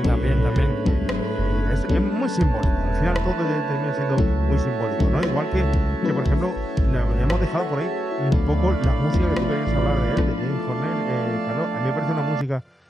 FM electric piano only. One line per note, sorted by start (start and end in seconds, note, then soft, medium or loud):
0.03 0.75 F#3 medium
0.03 0.75 B3 medium
0.03 0.76 C#4 medium
0.03 0.76 D4 medium
0.03 0.76 A4 medium
0.85 1.75 F#3 medium
0.85 1.75 B3 medium
0.85 1.75 C#4 medium
0.85 1.76 D4 medium
0.85 1.76 A4 medium
1.88 3.67 F#3 medium
1.88 3.67 B3 medium
1.88 3.15 C#4 medium
1.88 3.15 D4 medium
1.88 3.16 A4 medium
3.15 3.44 E4 medium
3.15 3.43 C#5 medium
3.15 4.14 B5 medium
3.45 3.94 D4 medium
3.45 3.94 B4 medium
3.97 4.17 C#4 medium
3.97 4.19 A4 medium
4.17 4.88 F#3 medium
4.17 4.89 A3 medium
4.17 4.89 C#4 medium
4.17 4.90 E4 medium
4.17 4.90 A4 medium
4.99 5.88 F#3 medium
4.99 5.89 A3 medium
4.99 5.89 C#4 medium
4.99 5.90 E4 medium
4.99 5.90 A4 medium
6.02 7.81 F#3 medium
6.02 7.81 A3 medium
6.02 7.82 C#4 medium
6.02 7.29 E4 medium
6.02 7.30 B4 medium
7.29 7.58 C#5 soft
7.29 7.57 A5 medium
7.59 7.80 A4 medium
7.59 7.80 F#5 medium
7.81 8.09 G#4 medium
7.81 8.09 E5 medium
8.11 8.60 E4 medium
8.11 8.60 C#5 medium
8.31 9.02 F3 medium
8.31 9.03 A3 medium
8.31 9.03 B3 medium
8.31 9.04 D4 medium
8.31 9.04 A4 medium
9.12 10.02 F3 medium
9.12 10.03 A3 medium
9.12 10.03 B3 medium
9.12 10.03 D4 medium
9.12 9.20 E4 medium
9.22 10.07 F4 medium
10.16 11.95 F3 medium
10.16 11.95 A3 medium
10.16 11.95 B3 medium
10.16 11.96 D4 medium
10.16 11.96 A4 medium